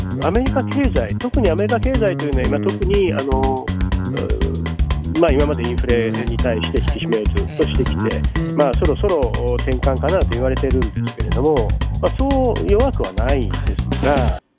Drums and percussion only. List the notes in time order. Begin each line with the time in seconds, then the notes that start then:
0.11 closed hi-hat
0.22 cross-stick, closed hi-hat
0.35 kick, closed hi-hat
0.46 kick, cross-stick, closed hi-hat
0.60 closed hi-hat
0.71 cross-stick, closed hi-hat
0.83 kick, closed hi-hat
0.96 kick, cross-stick, closed hi-hat
1.09 closed hi-hat
1.21 cross-stick, closed hi-hat
1.34 kick, closed hi-hat
1.45 kick, cross-stick, closed hi-hat
1.58 closed hi-hat
1.69 cross-stick, closed hi-hat
1.83 kick, closed hi-hat
1.94 kick, cross-stick, closed hi-hat
2.08 closed hi-hat
2.19 cross-stick, closed hi-hat
2.32 kick, closed hi-hat
2.44 kick, cross-stick, closed hi-hat
2.69 cross-stick, closed hi-hat
2.82 kick, closed hi-hat
2.94 kick, cross-stick, closed hi-hat
3.19 cross-stick, closed hi-hat
3.32 kick, closed hi-hat
3.43 kick, cross-stick, closed hi-hat
3.57 closed hi-hat
3.68 cross-stick, closed hi-hat
3.81 kick
3.92 kick, cross-stick, closed hi-hat
4.05 closed hi-hat
4.17 cross-stick, closed hi-hat
4.29 kick, closed hi-hat
4.41 kick, cross-stick, closed hi-hat
4.55 closed hi-hat
4.66 cross-stick, closed hi-hat
4.79 kick, closed hi-hat
4.91 kick, cross-stick, closed hi-hat
5.04 closed hi-hat
5.15 cross-stick, closed hi-hat
5.28 kick, closed hi-hat
5.40 kick, cross-stick, closed hi-hat
5.53 closed hi-hat
5.64 cross-stick, closed hi-hat
5.78 kick, closed hi-hat
5.89 kick, cross-stick, closed hi-hat
6.03 closed hi-hat
6.14 cross-stick, closed hi-hat
6.27 kick, closed hi-hat
6.39 kick, cross-stick, closed hi-hat
6.64 cross-stick, closed hi-hat
6.77 kick, closed hi-hat
6.88 kick, cross-stick, closed hi-hat
7.12 cross-stick, closed hi-hat
7.25 kick, closed hi-hat
7.37 kick, cross-stick, closed hi-hat
7.50 closed hi-hat
7.62 cross-stick, closed hi-hat
7.75 kick
7.86 kick, cross-stick, closed hi-hat
8.00 closed hi-hat
8.11 cross-stick, closed hi-hat
8.24 kick, closed hi-hat
8.36 kick, cross-stick, closed hi-hat
8.49 closed hi-hat
8.60 cross-stick, closed hi-hat
8.73 kick, closed hi-hat
8.85 kick, cross-stick, closed hi-hat
8.98 closed hi-hat
9.09 cross-stick, closed hi-hat
9.22 kick, closed hi-hat
9.34 kick, cross-stick, closed hi-hat
9.48 closed hi-hat
9.59 cross-stick, closed hi-hat
9.72 kick, closed hi-hat
9.83 kick, cross-stick, closed hi-hat
9.97 closed hi-hat
10.09 cross-stick, closed hi-hat
10.21 kick, closed hi-hat
10.32 kick, cross-stick, closed hi-hat
10.57 cross-stick, closed hi-hat
10.71 kick, closed hi-hat
10.82 kick, cross-stick, closed hi-hat
11.07 cross-stick, closed hi-hat
11.20 kick, closed hi-hat
11.32 kick, cross-stick, closed hi-hat
11.45 closed hi-hat
11.57 cross-stick, closed hi-hat
11.70 kick
11.81 kick, cross-stick, closed hi-hat
11.94 closed hi-hat
12.06 cross-stick, closed hi-hat
12.19 kick, closed hi-hat
12.31 kick, cross-stick, closed hi-hat
12.44 closed hi-hat
12.56 cross-stick, closed hi-hat
12.69 kick, closed hi-hat
12.80 kick, cross-stick, closed hi-hat
12.93 closed hi-hat
13.04 cross-stick, closed hi-hat
13.17 kick, closed hi-hat
13.29 kick, cross-stick, closed hi-hat
13.42 closed hi-hat
13.54 cross-stick, closed hi-hat
13.67 kick, closed hi-hat
13.79 kick
13.92 snare
14.03 snare
14.16 snare
14.28 kick, crash